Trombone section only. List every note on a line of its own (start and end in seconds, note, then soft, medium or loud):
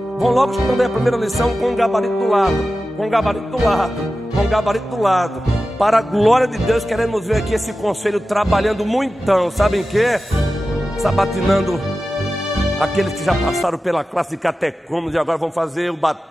0.00 1.31 G3 loud
1.34 2.81 G3 medium
2.85 3.58 D#3 medium
3.60 4.35 A#2 medium
4.35 5.66 C3 medium
5.83 6.57 D3 medium
6.58 7.33 A#2 medium
7.32 9.94 A2 medium
10.30 13.26 D3 medium
10.30 13.63 G3 medium
13.31 13.63 D#3 medium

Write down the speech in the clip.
Vão logo estudando a primeira lição com o gabarito do lado. Com o gabarito do lado. Com o gabarito do lado. Para a glória de Deus, queremos ver aqui esse conselho trabalhando muitão, sabem que? Sabatinando aqueles que já passaram pela classe de catecúmenos e agora vão fazer o